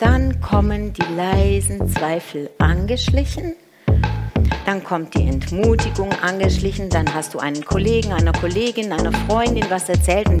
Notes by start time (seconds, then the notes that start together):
0.05 E1, kick
0.53 G#1, kick
1.01 cross-stick
1.33 F#1, kick
1.80 F#1
1.96 cross-stick
2.60 E1, kick
3.08 G#1, kick
3.88 A1, kick
4.04 cross-stick
4.36 A1, kick
4.52 cross-stick
5.16 E1, kick, shaker
5.32 shaker
5.47 shaker
5.63 G#1, kick, shaker
5.79 cross-stick, shaker
5.95 shaker
6.11 cross-stick, shaker
6.27 shaker
6.43 F#1, kick, shaker
6.59 shaker
6.75 shaker
6.91 F#1, shaker
7.07 cross-stick, shaker
7.23 shaker
7.39 shaker
7.55 shaker
7.71 E1, shaker
7.87 shaker
8.02 closed hi-hat, shaker
8.19 G#1, kick, shaker
8.34 cross-stick, shaker
8.50 shaker
8.66 closed hi-hat, shaker
8.82 shaker
8.98 A1, shaker
9.14 cross-stick, shaker
9.30 closed hi-hat, shaker
9.46 A1, shaker
9.62 cross-stick, shaker
9.78 shaker
9.94 kick, closed hi-hat, shaker
10.10 shaker
10.26 E1, kick, shaker